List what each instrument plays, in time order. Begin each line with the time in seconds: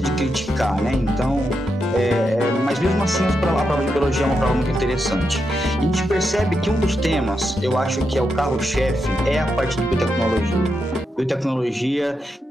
Already playing: fingered electric bass D2
0.03 baritone saxophone D3, grand piano F#3 F#4 F#5, high bongo, high conga, high timbale, long guiro, maracas
0.19 grand piano A3 A4 C5, high conga, high timbale, maracas
0.34 high bongo, high conga, high timbale, low timbale, short guiro, claves, maracas
0.48 fingered electric bass D2, baritone saxophone C3, grand piano A3 A4 C5, high conga, short guiro, maracas
0.63 high bongo, high conga, high timbale, long guiro, maracas
0.78 baritone saxophone C3, grand piano A3 A4 C5, high conga, high timbale, claves, maracas
0.92 fingered electric bass G1, high bongo, low bongo, high conga, low timbale, short guiro, maracas
1.06 baritone saxophone D3, grand piano G3 G4 G5, high conga, short guiro, maracas
1.22 high bongo, high conga, high timbale, long guiro, claves, maracas
1.37 grand piano B3 B4 D5, high bongo, high conga, maracas
1.50 baritone saxophone D3, high bongo, high conga, high timbale, low timbale, short guiro, claves, maracas
1.65 fingered electric bass G2, grand piano B3 B4 D5, high bongo, high conga, high timbale, short guiro, maracas
1.80 baritone saxophone F3, high bongo, high conga, long guiro, maracas
1.96 fingered electric bass G2, grand piano G3 G4 G5, high bongo, high conga, high timbale, maracas
2.10 fingered electric bass A2, baritone saxophone G3, grand piano B3 B4 D5, high bongo, low bongo, high conga, high timbale, low timbale, short guiro, claves, maracas
2.26 high conga, short guiro, maracas
2.40 baritone saxophone C#3, grand piano G3 G4 G5, horn section C#4 C#5, high bongo, high conga, high timbale, long guiro, maracas
2.54 grand piano C#4 C#5 E5, horn section C#4 C#5, high conga, high timbale, maracas
2.70 horn section B3 B4, high bongo, high conga, high timbale, low timbale, short guiro, claves, maracas
2.83 fingered electric bass E2, baritone saxophone B2, horn section B3 B4, grand piano C#4 C#5 E5, high conga, short guiro, maracas
2.99 horn section A3 A4, high bongo, high conga, high timbale, long guiro, maracas
3.14 baritone saxophone B2, grand piano C#4 C#5 E5, high conga, high timbale, claves, maracas
3.28 fingered electric bass D2, high bongo, low bongo, high conga, low timbale, short guiro, maracas
3.42 baritone saxophone C#3, grand piano G3 G4 G5, high conga, short guiro, maracas
3.57 horn section G3 G4, high bongo, high conga, high timbale, long guiro, claves, maracas
3.72 grand piano C4 C5 D5, high bongo, high conga, maracas
3.87 baritone saxophone D3, horn section F3 F4, high bongo, high conga, high timbale, short guiro, claves, maracas
4.02 fingered electric bass D2, horn section F#3 F#4, grand piano A3 A4 C5, high bongo, high timbale, short guiro, maracas
4.15 baritone saxophone F#3, high bongo, high conga, long guiro, maracas
4.26 grand piano F#3, high bongo, high conga
4.31 fingered electric bass A1, grand piano F#4 F#5, low timbale, maracas
4.36 low bongo
4.44 fingered electric bass G1, baritone saxophone A3, grand piano A3 A4 C5, low conga, low timbale, short guiro, claves, maracas
4.61 horn section D3 D4, low timbale, short guiro, maracas
4.66 low bongo, low conga
4.75 horn section D3 D4, grand piano G3 G4 G5, high bongo, high conga, high timbale, long guiro, maracas
4.91 horn section A#3 A#4, high conga, high timbale, maracas
5.05 grand piano G3 G4 G5, high bongo, high conga, high timbale, low timbale, short guiro, claves, maracas
5.20 fingered electric bass D2, high conga, short guiro, maracas
5.34 horn section A3 A4, grand piano A#3 A#4 D5, high bongo, high conga, high timbale, long guiro, maracas
5.49 horn section G3 G4, grand piano A#3 A#4 D5, high conga, high timbale, claves, maracas
5.64 fingered electric bass D2, high bongo, low bongo, high conga, low timbale, short guiro, maracas
5.78 grand piano F#3 F#4 F#5, high conga, short guiro, maracas
5.93 horn section F#3 F#4, high bongo, high conga, high timbale, long guiro, claves, maracas
6.09 horn section F#3 F#4, grand piano A3 A4 D5, high bongo, high conga, maracas
6.23 high bongo, high conga, high timbale, low timbale, short guiro, claves, maracas
6.38 fingered electric bass F#2, horn section D3 D4, grand piano F#3 F#4 F#5, high bongo, high conga, high timbale, short guiro, maracas
6.53 grand piano A3 A4 D5, high bongo, high conga, long guiro, maracas
6.68 fingered electric bass D2, grand piano A3 A4 D5, high bongo, high conga, high timbale, maracas
6.82 fingered electric bass C2, high bongo, low bongo, high conga, high timbale, low timbale, short guiro, claves, maracas
6.98 grand piano C4 C5 D5, high conga, short guiro, maracas
7.12 grand piano G3 G4 G5, high bongo, high timbale, long guiro, maracas
7.27 high conga, high timbale, maracas
7.41 grand piano G3 G4 G5, high bongo, high conga, high timbale, low timbale, short guiro, claves, maracas
7.56 fingered electric bass G2, high conga, short guiro, maracas
7.71 grand piano C4 C5 D5, high bongo, high conga, high timbale, long guiro, maracas
7.85 grand piano C4 C5 D5, high conga, high timbale, claves, maracas
8.00 fingered electric bass D2, high bongo, low bongo, high conga, low timbale, short guiro, maracas
8.15 grand piano F#3 F#4 F#5, high conga, short guiro, maracas
8.30 high bongo, high timbale, long guiro, claves, maracas
8.45 grand piano A3 A4 D5, high bongo, high conga, maracas
8.59 high bongo, high conga, high timbale, low timbale, short guiro, claves, maracas
8.74 fingered electric bass A1, grand piano F#3 F#4 F#5, high bongo, high conga, high timbale, short guiro, maracas
8.89 grand piano A3 A4 D5, high bongo, high conga, long guiro, maracas
9.03 fingered electric bass A1, grand piano A3 A4 D5, horn section C4 C5, high bongo, high conga, high timbale, maracas
9.18 fingered electric bass A#1, low bongo, high conga, high timbale, low timbale, short guiro, claves, maracas
9.33 grand piano A#3 A#4 C5, horn section A#3 A#4, low bongo, high conga, short guiro, maracas
9.48 grand piano F3 F4 F5, high bongo, high conga, high timbale, long guiro, maracas
9.63 horn section A#3 A#4, high conga, high timbale, maracas
9.77 grand piano F3 F4 F5, horn section C4 C5, high bongo, high conga, high timbale, low timbale, short guiro, claves, maracas
9.91 fingered electric bass F2, horn section D4 D5, high conga, short guiro, maracas
10.07 grand piano A#3 A#4 C5, horn section C4 C5, high bongo, high conga, high timbale, long guiro, maracas
10.22 grand piano A#3 A#4 C5, high conga, high timbale, claves, maracas
10.36 fingered electric bass D#2, horn section A#3 A#4, high bongo, low bongo, high conga, low timbale, short guiro, maracas
10.51 grand piano F3 F4 F5, horn section A3 A4, high conga, short guiro, maracas
10.65 horn section G3 G4, high bongo, high timbale, long guiro, claves, maracas
10.80 grand piano A#3 A#4 D#5, high bongo, high conga, maracas
10.95 high bongo, high conga, high timbale, low timbale, short guiro, claves, maracas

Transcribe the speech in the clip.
de criticar, né? Então, é, é, mas mesmo assim a prova, a prova de biologia é uma prova muito interessante. E a gente percebe que um dos temas, eu acho que é o carro-chefe, é a parte de biotecnologia. Biotecnologia